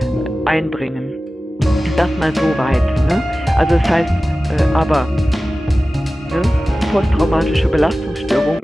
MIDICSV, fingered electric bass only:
0, 0, Header, 1, 3, 480
1, 0, Start_track
1, 0, Tempo, 740741
1, 1052, Time_signature, 4, 2, 24, 8
1, 5565, End_track
2, 0, Start_track
2, 0, Title_t, "Fingered electric bass"
2, 0, Program_c, 0, 33
2, 8, Note_on_c, 0, 47, 91
2, 82, Note_off_c, 0, 47, 0
2, 1051, Note_on_c, 0, 37, 98
2, 1658, Note_off_c, 0, 37, 0
2, 1763, Note_on_c, 0, 37, 85
2, 1925, Note_on_c, 0, 49, 96
2, 1935, Note_off_c, 0, 37, 0
2, 2208, Note_off_c, 0, 49, 0
2, 2402, Note_on_c, 0, 37, 74
2, 2479, Note_off_c, 0, 37, 0
2, 2654, Note_on_c, 0, 41, 90
2, 2725, Note_off_c, 0, 41, 0
2, 2740, Note_on_c, 0, 38, 96
2, 2944, Note_off_c, 0, 38, 0
2, 2970, Note_on_c, 0, 37, 112
2, 3577, Note_off_c, 0, 37, 0
2, 3683, Note_on_c, 0, 37, 95
2, 3818, Note_off_c, 0, 37, 0
2, 3850, Note_on_c, 0, 49, 102
2, 4131, Note_off_c, 0, 49, 0
2, 4328, Note_on_c, 0, 37, 82
2, 4402, Note_off_c, 0, 37, 0
2, 4558, Note_on_c, 0, 39, 96
2, 4636, Note_off_c, 0, 39, 0
2, 4654, Note_on_c, 0, 32, 99
2, 5407, Note_off_c, 0, 32, 0
2, 5565, End_track
3, 0, Start_track
3, 0, Title_t, "Muted fingered electric bass strokes"
3, 2255, Note_on_c, 9, 29, 47
3, 2320, Note_off_c, 9, 29, 0
3, 4177, Note_on_c, 9, 29, 49
3, 4242, Note_off_c, 9, 29, 0
3, 4419, Note_on_c, 9, 29, 46
3, 4484, Note_off_c, 9, 29, 0
3, 5565, End_track
0, 0, End_of_file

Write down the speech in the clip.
einbringen. Das mal so weit. Ne? Also das heißt, äh, aber ne, posttraumatische Belastungsstörung